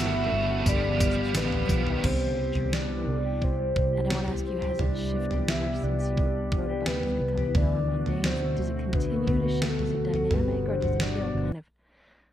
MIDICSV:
0, 0, Header, 1, 7, 480
1, 0, Start_track
1, 0, Tempo, 689655
1, 1417, Time_signature, 4, 2, 24, 8
1, 8020, End_track
2, 0, Start_track
2, 0, Title_t, "Soft synth lead"
2, 0, Program_c, 0, 80
2, 0, Note_on_c, 0, 76, 115
2, 477, Note_on_c, 0, 74, 90
2, 488, Note_off_c, 0, 76, 0
2, 947, Note_off_c, 0, 74, 0
2, 954, Note_on_c, 0, 71, 99
2, 1429, Note_on_c, 0, 72, 101
2, 1440, Note_off_c, 0, 71, 0
2, 1904, Note_on_c, 0, 74, 99
2, 1915, Note_off_c, 0, 72, 0
2, 2394, Note_on_c, 0, 72, 104
2, 2405, Note_off_c, 0, 74, 0
2, 2862, Note_off_c, 0, 72, 0
2, 2866, Note_on_c, 0, 72, 89
2, 3085, Note_off_c, 0, 72, 0
2, 3107, Note_on_c, 0, 72, 87
2, 3345, Note_on_c, 0, 74, 101
2, 3355, Note_off_c, 0, 72, 0
2, 3822, Note_on_c, 0, 76, 95
2, 3832, Note_off_c, 0, 74, 0
2, 4060, Note_on_c, 0, 74, 101
2, 4070, Note_off_c, 0, 76, 0
2, 4783, Note_on_c, 0, 71, 87
2, 4793, Note_off_c, 0, 74, 0
2, 5258, Note_off_c, 0, 71, 0
2, 5263, Note_on_c, 0, 74, 103
2, 5742, Note_on_c, 0, 72, 89
2, 5753, Note_off_c, 0, 74, 0
2, 6232, Note_on_c, 0, 71, 101
2, 6242, Note_off_c, 0, 72, 0
2, 6714, Note_on_c, 0, 69, 83
2, 6725, Note_off_c, 0, 71, 0
2, 7195, Note_on_c, 0, 71, 92
2, 7205, Note_off_c, 0, 69, 0
2, 7431, Note_on_c, 0, 72, 82
2, 7441, Note_off_c, 0, 71, 0
2, 7664, Note_off_c, 0, 72, 0
2, 7674, Note_on_c, 0, 74, 92
2, 8020, Note_off_c, 0, 74, 0
2, 8020, End_track
3, 0, Start_track
3, 0, Title_t, "Ambient pad"
3, 0, Program_c, 1, 92
3, 0, Note_on_c, 1, 55, 73
3, 0, Note_on_c, 1, 78, 70
3, 0, Note_on_c, 1, 81, 74
3, 0, Note_on_c, 1, 83, 85
3, 431, Note_off_c, 1, 81, 0
3, 450, Note_off_c, 1, 78, 0
3, 450, Note_off_c, 1, 83, 0
3, 467, Note_on_c, 1, 74, 62
3, 468, Note_on_c, 1, 83, 78
3, 469, Note_on_c, 1, 77, 64
3, 1400, Note_off_c, 1, 55, 0
3, 1412, Note_off_c, 1, 74, 0
3, 1413, Note_off_c, 1, 83, 0
3, 1414, Note_off_c, 1, 77, 0
3, 1416, Note_on_c, 1, 48, 69
3, 1416, Note_on_c, 1, 55, 65
3, 1420, Note_on_c, 1, 67, 78
3, 1421, Note_on_c, 1, 64, 63
3, 5229, Note_off_c, 1, 48, 0
3, 5229, Note_off_c, 1, 55, 0
3, 5231, Note_off_c, 1, 64, 0
3, 5231, Note_off_c, 1, 67, 0
3, 5253, Note_on_c, 1, 50, 70
3, 5253, Note_on_c, 1, 57, 62
3, 5253, Note_on_c, 1, 66, 82
3, 5254, Note_on_c, 1, 47, 62
3, 7156, Note_off_c, 1, 47, 0
3, 7156, Note_off_c, 1, 57, 0
3, 7182, Note_on_c, 1, 47, 63
3, 7182, Note_on_c, 1, 55, 64
3, 8020, Note_off_c, 1, 47, 0
3, 8020, Note_off_c, 1, 50, 0
3, 8020, Note_off_c, 1, 55, 0
3, 8020, Note_off_c, 1, 66, 0
3, 8020, End_track
4, 0, Start_track
4, 0, Title_t, "Clean electric guitar"
4, 0, Program_c, 2, 27
4, 0, Note_on_c, 2, 50, 82
4, 0, Note_on_c, 2, 55, 87
4, 0, Note_on_c, 2, 57, 60
4, 0, Note_on_c, 2, 59, 58
4, 0, Note_on_c, 2, 66, 62
4, 86, Note_off_c, 2, 66, 0
4, 95, Note_on_c, 2, 66, 61
4, 214, Note_off_c, 2, 59, 0
4, 216, Note_on_c, 2, 59, 65
4, 325, Note_off_c, 2, 66, 0
4, 334, Note_on_c, 2, 66, 69
4, 455, Note_off_c, 2, 66, 0
4, 455, Note_on_c, 2, 43, 75
4, 459, Note_on_c, 2, 67, 68
4, 506, Note_off_c, 2, 57, 0
4, 572, Note_off_c, 2, 59, 0
4, 575, Note_on_c, 2, 59, 60
4, 693, Note_off_c, 2, 55, 0
4, 693, Note_on_c, 2, 55, 65
4, 812, Note_off_c, 2, 67, 0
4, 815, Note_on_c, 2, 67, 66
4, 934, Note_off_c, 2, 59, 0
4, 937, Note_on_c, 2, 59, 59
4, 975, Note_off_c, 2, 50, 0
4, 1049, Note_off_c, 2, 67, 0
4, 1052, Note_on_c, 2, 67, 66
4, 1170, Note_off_c, 2, 59, 0
4, 1172, Note_on_c, 2, 59, 63
4, 1289, Note_off_c, 2, 67, 0
4, 1291, Note_on_c, 2, 67, 69
4, 1412, Note_on_c, 2, 48, 70
4, 1464, Note_off_c, 2, 43, 0
4, 1534, Note_off_c, 2, 55, 0
4, 1536, Note_on_c, 2, 55, 50
4, 1775, Note_off_c, 2, 67, 0
4, 1778, Note_on_c, 2, 67, 49
4, 1894, Note_off_c, 2, 59, 0
4, 1896, Note_on_c, 2, 59, 53
4, 2010, Note_off_c, 2, 55, 0
4, 2018, Note_on_c, 2, 55, 49
4, 2252, Note_off_c, 2, 67, 0
4, 2260, Note_on_c, 2, 67, 57
4, 2372, Note_off_c, 2, 48, 0
4, 2381, Note_on_c, 2, 48, 65
4, 2401, Note_off_c, 2, 59, 0
4, 2491, Note_off_c, 2, 55, 0
4, 2500, Note_on_c, 2, 55, 51
4, 2727, Note_off_c, 2, 67, 0
4, 2735, Note_on_c, 2, 67, 56
4, 2968, Note_off_c, 2, 55, 0
4, 2976, Note_on_c, 2, 55, 54
4, 3207, Note_off_c, 2, 67, 0
4, 3215, Note_on_c, 2, 67, 54
4, 3329, Note_off_c, 2, 48, 0
4, 3337, Note_on_c, 2, 48, 69
4, 3450, Note_off_c, 2, 55, 0
4, 3458, Note_on_c, 2, 55, 49
4, 3575, Note_on_c, 2, 59, 50
4, 3686, Note_off_c, 2, 67, 0
4, 3694, Note_on_c, 2, 67, 54
4, 3811, Note_off_c, 2, 59, 0
4, 3814, Note_on_c, 2, 59, 49
4, 3927, Note_off_c, 2, 55, 0
4, 3936, Note_on_c, 2, 55, 48
4, 4054, Note_off_c, 2, 59, 0
4, 4057, Note_on_c, 2, 59, 55
4, 4169, Note_off_c, 2, 67, 0
4, 4178, Note_on_c, 2, 67, 57
4, 4289, Note_off_c, 2, 48, 0
4, 4298, Note_on_c, 2, 48, 69
4, 4409, Note_off_c, 2, 55, 0
4, 4417, Note_on_c, 2, 55, 49
4, 4533, Note_off_c, 2, 59, 0
4, 4536, Note_on_c, 2, 59, 54
4, 4646, Note_off_c, 2, 67, 0
4, 4654, Note_on_c, 2, 67, 58
4, 4773, Note_off_c, 2, 59, 0
4, 4775, Note_on_c, 2, 59, 53
4, 4889, Note_off_c, 2, 55, 0
4, 4897, Note_on_c, 2, 55, 52
4, 5015, Note_off_c, 2, 59, 0
4, 5018, Note_on_c, 2, 59, 53
4, 5127, Note_off_c, 2, 67, 0
4, 5135, Note_on_c, 2, 67, 54
4, 5253, Note_off_c, 2, 48, 0
4, 5255, Note_on_c, 2, 50, 71
4, 5304, Note_off_c, 2, 67, 0
4, 5305, Note_off_c, 2, 55, 0
4, 5375, Note_on_c, 2, 57, 50
4, 5396, Note_off_c, 2, 59, 0
4, 5493, Note_on_c, 2, 59, 53
4, 5615, Note_on_c, 2, 66, 56
4, 5845, Note_off_c, 2, 57, 0
4, 5853, Note_on_c, 2, 57, 50
4, 5874, Note_off_c, 2, 59, 0
4, 6091, Note_off_c, 2, 66, 0
4, 6094, Note_on_c, 2, 66, 57
4, 6209, Note_off_c, 2, 50, 0
4, 6211, Note_on_c, 2, 50, 69
4, 6322, Note_off_c, 2, 57, 0
4, 6330, Note_on_c, 2, 57, 52
4, 6451, Note_on_c, 2, 59, 52
4, 6568, Note_off_c, 2, 66, 0
4, 6571, Note_on_c, 2, 66, 57
4, 6688, Note_off_c, 2, 59, 0
4, 6691, Note_on_c, 2, 59, 55
4, 6805, Note_off_c, 2, 57, 0
4, 6814, Note_on_c, 2, 57, 53
4, 6929, Note_off_c, 2, 59, 0
4, 6931, Note_on_c, 2, 59, 53
4, 7049, Note_off_c, 2, 66, 0
4, 7052, Note_on_c, 2, 66, 58
4, 7172, Note_on_c, 2, 55, 72
4, 7223, Note_off_c, 2, 57, 0
4, 7409, Note_off_c, 2, 59, 0
4, 7412, Note_on_c, 2, 62, 50
4, 7529, Note_off_c, 2, 66, 0
4, 7532, Note_on_c, 2, 66, 52
4, 7644, Note_off_c, 2, 62, 0
4, 7652, Note_on_c, 2, 62, 52
4, 7770, Note_on_c, 2, 59, 48
4, 7885, Note_off_c, 2, 62, 0
4, 7893, Note_on_c, 2, 62, 53
4, 8002, Note_off_c, 2, 66, 0
4, 8020, Note_off_c, 2, 50, 0
4, 8020, Note_off_c, 2, 55, 0
4, 8020, Note_off_c, 2, 59, 0
4, 8020, Note_off_c, 2, 62, 0
4, 8020, End_track
5, 0, Start_track
5, 0, Title_t, "Overdriven electric guitar"
5, 0, Program_c, 3, 29
5, 0, Note_on_c, 3, 55, 81
5, 0, Note_on_c, 3, 57, 81
5, 0, Note_on_c, 3, 59, 87
5, 0, Note_on_c, 3, 66, 94
5, 195, Note_off_c, 3, 66, 0
5, 204, Note_on_c, 3, 66, 62
5, 213, Note_off_c, 3, 55, 0
5, 215, Note_off_c, 3, 59, 0
5, 218, Note_off_c, 3, 57, 0
5, 223, Note_on_c, 3, 59, 56
5, 240, Note_on_c, 3, 57, 52
5, 448, Note_on_c, 3, 53, 60
5, 451, Note_off_c, 3, 66, 0
5, 456, Note_off_c, 3, 57, 0
5, 459, Note_on_c, 3, 55, 60
5, 460, Note_off_c, 3, 59, 0
5, 471, Note_on_c, 3, 59, 68
5, 481, Note_on_c, 3, 67, 67
5, 679, Note_off_c, 3, 67, 0
5, 687, Note_on_c, 3, 67, 54
5, 693, Note_off_c, 3, 53, 0
5, 693, Note_off_c, 3, 59, 0
5, 698, Note_off_c, 3, 55, 0
5, 701, Note_on_c, 3, 59, 47
5, 711, Note_on_c, 3, 55, 52
5, 721, Note_on_c, 3, 53, 44
5, 931, Note_on_c, 3, 43, 79
5, 932, Note_off_c, 3, 67, 0
5, 936, Note_off_c, 3, 53, 0
5, 937, Note_off_c, 3, 55, 0
5, 938, Note_on_c, 3, 50, 78
5, 939, Note_off_c, 3, 59, 0
5, 944, Note_on_c, 3, 53, 83
5, 946, Note_on_c, 3, 55, 84
5, 952, Note_on_c, 3, 59, 81
5, 955, Note_on_c, 3, 67, 86
5, 1162, Note_off_c, 3, 67, 0
5, 1171, Note_on_c, 3, 67, 62
5, 1174, Note_off_c, 3, 43, 0
5, 1178, Note_off_c, 3, 50, 0
5, 1178, Note_off_c, 3, 59, 0
5, 1181, Note_off_c, 3, 53, 0
5, 1181, Note_off_c, 3, 55, 0
5, 1187, Note_on_c, 3, 59, 61
5, 1195, Note_on_c, 3, 55, 50
5, 1207, Note_on_c, 3, 53, 49
5, 1414, Note_off_c, 3, 67, 0
5, 1422, Note_off_c, 3, 59, 0
5, 1426, Note_off_c, 3, 55, 0
5, 1432, Note_off_c, 3, 53, 0
5, 8020, End_track
6, 0, Start_track
6, 0, Title_t, "Fingered electric bass"
6, 0, Program_c, 4, 33
6, 0, Note_on_c, 4, 31, 92
6, 201, Note_off_c, 4, 31, 0
6, 222, Note_on_c, 4, 31, 92
6, 448, Note_off_c, 4, 31, 0
6, 461, Note_on_c, 4, 31, 98
6, 915, Note_off_c, 4, 31, 0
6, 940, Note_on_c, 4, 33, 93
6, 1167, Note_off_c, 4, 33, 0
6, 1178, Note_on_c, 4, 35, 84
6, 1406, Note_off_c, 4, 35, 0
6, 1419, Note_on_c, 4, 36, 86
6, 1760, Note_off_c, 4, 36, 0
6, 1777, Note_on_c, 4, 36, 73
6, 2119, Note_off_c, 4, 36, 0
6, 2137, Note_on_c, 4, 36, 77
6, 2593, Note_off_c, 4, 36, 0
6, 2619, Note_on_c, 4, 36, 76
6, 3310, Note_off_c, 4, 36, 0
6, 3339, Note_on_c, 4, 36, 85
6, 3680, Note_off_c, 4, 36, 0
6, 3699, Note_on_c, 4, 36, 76
6, 4040, Note_off_c, 4, 36, 0
6, 4058, Note_on_c, 4, 36, 82
6, 4750, Note_off_c, 4, 36, 0
6, 4775, Note_on_c, 4, 38, 67
6, 5004, Note_off_c, 4, 38, 0
6, 5016, Note_on_c, 4, 36, 78
6, 5244, Note_off_c, 4, 36, 0
6, 5255, Note_on_c, 4, 38, 88
6, 5598, Note_off_c, 4, 38, 0
6, 5617, Note_on_c, 4, 38, 79
6, 5959, Note_off_c, 4, 38, 0
6, 5976, Note_on_c, 4, 38, 77
6, 6433, Note_off_c, 4, 38, 0
6, 6455, Note_on_c, 4, 38, 77
6, 7148, Note_off_c, 4, 38, 0
6, 7176, Note_on_c, 4, 31, 84
6, 7519, Note_off_c, 4, 31, 0
6, 7538, Note_on_c, 4, 31, 75
6, 7880, Note_off_c, 4, 31, 0
6, 7898, Note_on_c, 4, 31, 88
6, 8020, Note_off_c, 4, 31, 0
6, 8020, End_track
7, 0, Start_track
7, 0, Title_t, "Drums"
7, 459, Note_on_c, 9, 36, 92
7, 460, Note_on_c, 9, 43, 61
7, 460, Note_on_c, 9, 54, 62
7, 529, Note_off_c, 9, 36, 0
7, 530, Note_off_c, 9, 43, 0
7, 530, Note_off_c, 9, 54, 0
7, 699, Note_on_c, 9, 36, 101
7, 701, Note_on_c, 9, 54, 79
7, 769, Note_off_c, 9, 36, 0
7, 770, Note_off_c, 9, 54, 0
7, 935, Note_on_c, 9, 54, 97
7, 938, Note_on_c, 9, 38, 118
7, 1005, Note_off_c, 9, 54, 0
7, 1007, Note_off_c, 9, 38, 0
7, 1061, Note_on_c, 9, 43, 63
7, 1131, Note_off_c, 9, 43, 0
7, 1177, Note_on_c, 9, 36, 97
7, 1180, Note_on_c, 9, 54, 65
7, 1246, Note_off_c, 9, 36, 0
7, 1249, Note_off_c, 9, 54, 0
7, 1299, Note_on_c, 9, 43, 58
7, 1369, Note_off_c, 9, 43, 0
7, 1418, Note_on_c, 9, 36, 91
7, 1419, Note_on_c, 9, 43, 92
7, 1419, Note_on_c, 9, 49, 67
7, 1488, Note_off_c, 9, 36, 0
7, 1489, Note_off_c, 9, 43, 0
7, 1489, Note_off_c, 9, 49, 0
7, 1777, Note_on_c, 9, 43, 54
7, 1847, Note_off_c, 9, 43, 0
7, 1900, Note_on_c, 9, 38, 90
7, 1970, Note_off_c, 9, 38, 0
7, 2378, Note_on_c, 9, 36, 73
7, 2448, Note_off_c, 9, 36, 0
7, 2618, Note_on_c, 9, 36, 86
7, 2687, Note_off_c, 9, 36, 0
7, 2857, Note_on_c, 9, 38, 95
7, 2926, Note_off_c, 9, 38, 0
7, 2978, Note_on_c, 9, 43, 50
7, 3048, Note_off_c, 9, 43, 0
7, 3216, Note_on_c, 9, 43, 50
7, 3286, Note_off_c, 9, 43, 0
7, 3335, Note_on_c, 9, 43, 86
7, 3405, Note_off_c, 9, 43, 0
7, 3694, Note_on_c, 9, 43, 55
7, 3764, Note_off_c, 9, 43, 0
7, 3817, Note_on_c, 9, 38, 92
7, 3887, Note_off_c, 9, 38, 0
7, 4297, Note_on_c, 9, 36, 80
7, 4366, Note_off_c, 9, 36, 0
7, 4537, Note_on_c, 9, 36, 88
7, 4607, Note_off_c, 9, 36, 0
7, 4775, Note_on_c, 9, 38, 99
7, 4845, Note_off_c, 9, 38, 0
7, 4895, Note_on_c, 9, 43, 51
7, 4964, Note_off_c, 9, 43, 0
7, 5133, Note_on_c, 9, 43, 52
7, 5203, Note_off_c, 9, 43, 0
7, 5253, Note_on_c, 9, 43, 94
7, 5255, Note_on_c, 9, 36, 94
7, 5323, Note_off_c, 9, 43, 0
7, 5324, Note_off_c, 9, 36, 0
7, 5611, Note_on_c, 9, 43, 53
7, 5680, Note_off_c, 9, 43, 0
7, 5735, Note_on_c, 9, 38, 93
7, 5804, Note_off_c, 9, 38, 0
7, 6215, Note_on_c, 9, 36, 82
7, 6285, Note_off_c, 9, 36, 0
7, 6455, Note_on_c, 9, 36, 81
7, 6525, Note_off_c, 9, 36, 0
7, 6695, Note_on_c, 9, 38, 99
7, 6764, Note_off_c, 9, 38, 0
7, 6815, Note_on_c, 9, 43, 51
7, 6885, Note_off_c, 9, 43, 0
7, 7055, Note_on_c, 9, 43, 53
7, 7125, Note_off_c, 9, 43, 0
7, 7174, Note_on_c, 9, 43, 90
7, 7244, Note_off_c, 9, 43, 0
7, 7533, Note_on_c, 9, 43, 56
7, 7603, Note_off_c, 9, 43, 0
7, 7655, Note_on_c, 9, 38, 89
7, 7725, Note_off_c, 9, 38, 0
7, 8020, End_track
0, 0, End_of_file